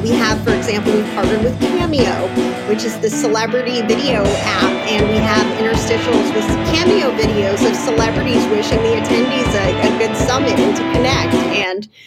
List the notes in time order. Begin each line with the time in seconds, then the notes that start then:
0.09 D3 A3 D4, snare, open hi-hat, tambourine
0.28 A2 E3, kick, tambourine
0.47 A2 E3 A3, kick, snare, open hi-hat
0.65 B2 F#3 B3
0.85 snare, open hi-hat, tambourine
1.05 A2 E3 A3, tambourine
1.22 A2 E3 A3, kick, snare, open hi-hat, tambourine
1.42 A2 E3, kick, tambourine
1.60 D3 A3 D4, snare, open hi-hat, tambourine
1.80 A2 E3, kick, tambourine
1.98 A2 E3 A3, kick, snare, open hi-hat
2.18 B2 F#3 B3, tambourine
2.35 B2 F#3 B3, snare, open hi-hat, tambourine
2.56 tambourine
2.73 A2 E3 A3
2.92 A2 E3
3.12 D3 A3 D4
3.30 A2 E3
3.48 A2 E3 A3
3.68 B2 F#3 B3
3.87 B2 F#3 B3, snare
4.07 floor tom
4.25 A2 E3 A3 C4 E4, kick, crash
4.44 A2 E3 A3 C4 E4
4.60 A2 E3 A3, snare, crash
4.64 C4 E4 D5
4.82 A2 E3 A3 C4 E4
4.98 A2 E3 A3, kick, crash
5.03 C4 E4
5.18 A2 E3 A3 C4 E4, kick
5.23 A4
5.35 A2 E3, snare, crash
5.39 A3 C4 E4 A4
5.58 A2 E3 A3 C4 E4
5.73 A2 E3 A3 C4 E4, kick, crash
5.91 A2 E3 A3 C4 E4
5.96 E4
6.09 A2 E3 A3 C4 E4, crash
6.13 D4, snare
6.28 A2 E3 A3 C4 E4
6.47 A2 E3 A3 C4 E4, kick, crash
6.67 A2 E3 A3 C4 E4, kick
6.84 A2 E3 A3 C4 E4, snare, crash
7.04 D3 A3 D4 F4
7.23 D3 A3 D4 F4, kick, crash
7.43 D3 A3 D4 F4
7.60 D3 A3 D4 F4, snare, crash
7.80 D3 A3 D4 F4
7.98 D3 A3 D4, kick, crash
8.02 F4
8.16 D3 A3 D4 F4, kick
8.34 D3 A3 D4, snare, crash
8.39 F4
8.56 D3 A3 D4 F4
8.71 D3 A3, kick, crash
8.76 D4 F4
8.92 D3 A3 D4 F4
9.09 D3 A3 D4 F4 D5, snare, crash
9.26 D3 A3 D4 F4
9.46 D3 A3 D4 F4, kick, crash
9.64 D3 A3 D4 F4 A4, kick
9.82 D3 A3 D4 F4 A4, snare, crash
10.00 C3 E3 G3 C4 E4
10.19 C3 E3 G3 C4 E4, kick, crash
10.39 C3 E3 G3 C4 E4
10.56 C3 E3 G3 C4 D4 E4, snare, tambourine, crash
10.75 C3 E3 G3 C4 E4
10.94 C3 E3 G3 C4 E4, kick, crash
11.13 C3 E3 G3 C4 E4, kick
11.31 C3 E3 G3 C4 E4, snare, tambourine, crash
11.49 C3 E3 G3 C4 E4